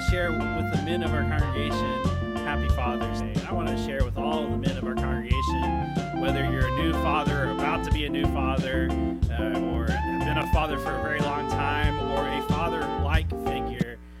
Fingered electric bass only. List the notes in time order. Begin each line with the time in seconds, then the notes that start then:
0.08 G1
0.58 G2
1.06 F1
1.56 G1
2.04 F1
2.36 muted fingered electric bass stroke
2.53 D2
3.02 G1
3.51 G1
4.01 G1
4.33 muted fingered electric bass stroke
4.49 G1
4.98 C#2
5.31 D2
5.80 D3
6.28 C2
6.78 D2
7.26 C2
7.59 muted fingered electric bass stroke
7.75 A1
8.24 D2
8.73 D2
9.23 D2
9.55 muted fingered electric bass stroke
9.72 D2
10.20 C2
10.53 A1
11.02 A2
11.51 G1
12.00 A1
12.49 G1
12.82 muted fingered electric bass stroke
12.98 E2
13.46 A1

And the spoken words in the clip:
share with the men of our congregation Happy Father's Day. And I want to share with all the men of our congregation, whether you're a new father or about to be a new father, uh, or have been a father for a very long time, or a father like figure,